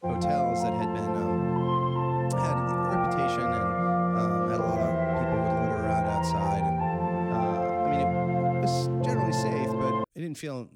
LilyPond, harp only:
\new Staff \with { instrumentName = "Harp" } { \time 3/4 \key f \major \tempo 4 = 160 f,8 a8 f'8 c''8 f'8 a8 | f,8 c8 f'4 f'8 a8 | f,8 bes8 f'8 d''4 bes8 | f,8 f8 f'8 d''8 f'8 bes8 |
e,8 bes8 g'8 c''8 g'8 bes8 | e,8 e8 g'8 c''8 g'8 bes8 | f,8 a8 f'8 c''8 f'8 a8 | f,8 c8 f'8 c''8 f'8 a8 |
a,8 c'8 f'8 c''8 f'8 c'8 | }